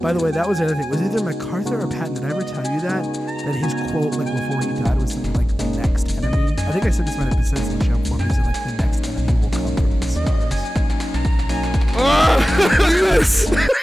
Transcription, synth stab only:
Already playing: E2 G#3 B3 C#4 F#4
0.91 C#3 G#3 B3 D#4 F#4
1.65 C#3 G#3 B3 D#4 F#4
2.88 C#3 G#3 B3 D#4 F#4
3.62 C#3 G#3 B3 D#4 F#4
4.11 C#3 G#3 B3 D#4 F#4
4.61 C#3 G#3 B3 D#4 F#4
4.85 G#3 A#3 C#4 D#4
5.59 G#3 A#3 C#4 D#4
6.82 G#3 A#3 C#4 D#4
7.55 G#3 A#3 C#4 D#4
8.78 F#3 A#3 C#4 D#4
9.52 F#3 A#3 C#4 D#4
10.75 F#3 A#3 C#4 D#4
11.49 F#3 A#3 C#4 D#4
11.98 F#3 A#3 C#4 D#4
12.47 F#3 A#3 C#4 D#4
12.72 G#3 A#3 C#4 D#4
13.46 G#3 A#3 C#4 D#4

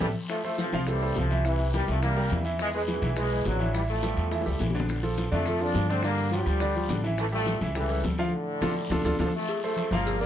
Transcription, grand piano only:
0.00 E4 G4 A4
0.44 A3 A4 C5
0.73 F3 F4 F5
0.87 A3 A4 C5
1.02 A3 A4 C5
1.31 E3 E4 E5
1.45 E3 E4 E5
1.74 G3 G4 A#4
2.02 E3 E4 E5
2.17 G3 G4 A#4
2.31 E3 E4 E5
2.45 E3 E4 E5
2.74 G#3 G#4 B4
3.02 E3 E4 E5
3.16 G#3 G#4 B4
3.31 G#3 G#4 B4
3.60 E3 E4 E5
3.73 E3 E4 E5
4.03 G3 G4 A4
4.32 E3 E4 E5
4.46 G3 G4 A4
4.60 E3 E4 E5
4.75 D3 D4 D5
5.03 F3 F4 A4
5.31 D3 D4 D5
5.46 F3 F4 A4
5.60 F3 F4 A4
5.89 D3 D4 D5
6.03 D3 D4 D5
6.33 F3 F4 G4
6.61 D3 D4 D5
6.75 F3 F4 G4
6.89 D3 D4 D5
7.04 E3 E4 E5
7.32 G3 G4 A4
7.62 E3 E4 E5
7.76 G3 G4 A4
7.89 G3 G4 A4
8.19 F3 F4 F5
8.62 D4 F4 A4
8.91 D4 F4 A4
9.05 D4 F4 A4
9.20 D4 F4 A4
9.63 A3 A4 C5
9.92 F3 F4 F5
10.21 A#3 A#4 D5

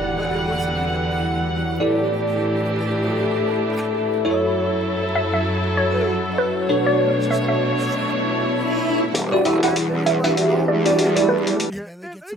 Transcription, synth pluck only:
5.16 E5
5.34 E5
5.77 C#5
6.38 B4
6.86 D5
7.31 E5
7.48 E5
10.06 E5
10.24 E5
10.68 D5
11.29 B4

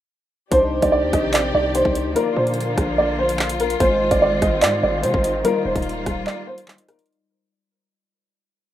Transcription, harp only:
0.51 D4 D#4 C5
1.53 D4 D#4 G4
2.14 A#3 F4 D5
3.80 G#3 F4 C5
5.03 G#3 F4 C5
5.43 G3 D#4 F4
6.67 G3 D#4 F4

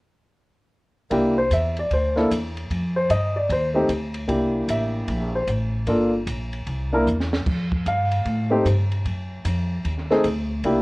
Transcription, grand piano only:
1.11 A#3 D4 E4 G4
1.38 C5
1.53 E5
1.79 D5
1.93 C5
2.16 A#3 D4 E4 A4
2.96 C5
3.11 D#5
3.36 D5
3.52 C5
3.74 A3 C4 D#4 G4
4.28 A#3 D4 E4 G4
4.70 E5
5.35 C5
5.87 A#3 D4 F4 A4
6.92 A#3 D4 E4 A#4
7.88 F5
8.51 A3 C4 D#4 G4 C5
10.11 A3 C4 D#4 G#4
10.64 A#3 D4 E4 G4

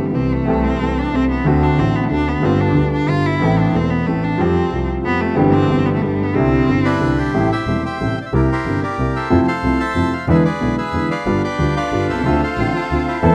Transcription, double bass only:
Already playing: G1
0.15 C2
0.48 C2
0.81 C2
1.13 C2
1.46 D2
1.78 A1
2.10 D2
2.43 G1
2.75 D2
3.08 G1
3.41 A1
3.74 E1
4.08 A1
4.39 F2
4.72 C2
5.05 F2
5.38 G1
5.70 G1
6.03 G1
6.35 C2
6.67 G1
7.00 C2
7.34 A1
7.67 E1
8.01 A1
8.33 C2
8.65 G1
8.99 C2
9.31 F2
9.63 C2
9.95 F2
10.27 E2
10.61 B1
10.93 E2
11.26 G1
11.59 D2
11.92 G1
12.09 C2
12.26 D2
12.58 A1
12.91 D2
13.23 E2

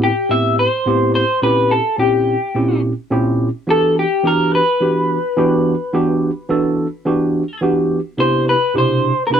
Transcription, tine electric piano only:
Already playing: E4 G4
0.29 A2 B3 C4 E4 G4
0.86 A2 B3 C4 E4 G4
1.42 A#2 C4 C#4 E4 G4
1.98 A#2 C4 C#4 E4 G4
2.54 A#2 C4 C#4 E4 G4
3.10 A#2 C4 C#4 E4 G4
3.67 E3 B3 D4 F#4 G4
4.23 E3 B3 D4 F#4 G4
4.80 E3 B3 D4 F#4 G4
5.37 E3 B3 D4 F#4 G4
5.93 E3 B3 D4 F#4 G4
6.49 E3 B3 D4 F#4 A4
7.05 E3 B3 D4 F#4 G4
7.61 E3 B3 D4 F#4 G4
8.17 C3 B3 D4 E4 G4
8.74 B2 C3 D4 E4 G4
9.30 C3 B3 D4 E4 G4

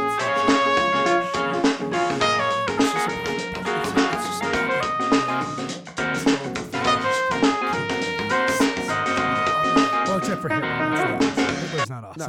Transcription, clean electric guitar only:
0.18 G#4 C#5 F5
0.47 G#4 C#5 F5
0.76 muted clean electric guitar stroke
0.93 G#4 C#5 F5
1.05 muted clean electric guitar stroke
1.21 muted clean electric guitar stroke
1.34 G#4 C#5 F5
1.51 muted clean electric guitar stroke
1.80 muted clean electric guitar stroke
1.92 G#4 C#5 F5
2.10 muted clean electric guitar stroke
2.20 G#4 A#4 F5
2.67 muted clean electric guitar stroke
2.79 muted clean electric guitar stroke
2.96 G#4 A#4 F#5
3.07 muted clean electric guitar stroke
3.24 muted clean electric guitar stroke
3.54 muted clean electric guitar stroke
3.65 G#4 A#4 F5
3.84 muted clean electric guitar stroke
3.95 G#4 A#4 F5
4.24 muted clean electric guitar stroke
4.41 G#4 A#4 F5
4.53 A#4 C5 F#5
5.00 muted clean electric guitar stroke
5.12 muted clean electric guitar stroke
5.28 A#4 C5 G#5
5.41 muted clean electric guitar stroke
5.58 muted clean electric guitar stroke
5.87 muted clean electric guitar stroke
5.98 A#4 C5 F#5
6.16 muted clean electric guitar stroke
6.27 muted clean electric guitar stroke
6.45 muted clean electric guitar stroke
6.74 A#4 C5 F#5
6.85 A4 B4 F5
6.96 A#4 C5 F#5
7.32 muted clean electric guitar stroke
7.44 muted clean electric guitar stroke
7.62 A#4 C5 G#5
7.73 muted clean electric guitar stroke
7.91 muted clean electric guitar stroke
8.19 muted clean electric guitar stroke
8.31 A#4 C5 F#5
8.49 muted clean electric guitar stroke
8.60 muted clean electric guitar stroke
8.77 muted clean electric guitar stroke
8.88 A#4 C5 F#5
9.06 A#4 C5 F#5
9.17 A#4 C5 F#5
9.63 muted clean electric guitar stroke
9.75 muted clean electric guitar stroke
9.93 A#4 C5 G#5
10.04 muted clean electric guitar stroke
10.22 muted clean electric guitar stroke
10.51 muted clean electric guitar stroke
10.62 A#4 C5 F#5
10.81 muted clean electric guitar stroke
10.92 A#4 C5 F#5
11.20 muted clean electric guitar stroke
11.37 A#4 C5 F#5
11.78 F#4 C#5 F5

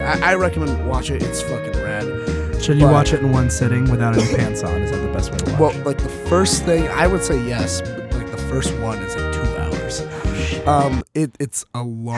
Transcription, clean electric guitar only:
6.26 C#4 A#4
6.39 C4 G#4
6.52 A#3 G4
6.65 G#3 F4
10.65 D#4 C5
10.78 C#4 A#4
10.92 A#3 G4

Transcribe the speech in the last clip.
I, I recommend watch it. It's fucking rad. Should you watch it in one sitting without any pants on? Is that the best way to watch? It? Well, like the first thing, I would say yes, but like the first one is like two hours. oh shit. Um, it it's a long.